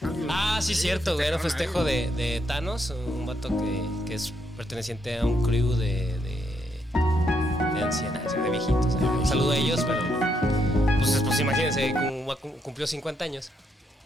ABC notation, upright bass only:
X:1
M:4/4
L:1/16
Q:1/4=139
K:Ebm
V:1 name="Upright bass" clef=bass
E,,16 | =B,,,16 | A,,,16 | B,,,16 |
E,,3 E,,2 E,8 z3 | =B,,,3 B,,,2 =B,,8 z3 | A,,,3 A,,,2 A,,8 z3 |]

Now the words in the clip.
alguien Ah, sí, ahí cierto, güey. Era un festejo de, de Thanos, un vato que, que es perteneciente a un crew de, de, de ancianas, de viejitos. Ah, un viejitos. saludo a ellos, pero. Pues, pues imagínense, cum- cum- cumplió 50 años.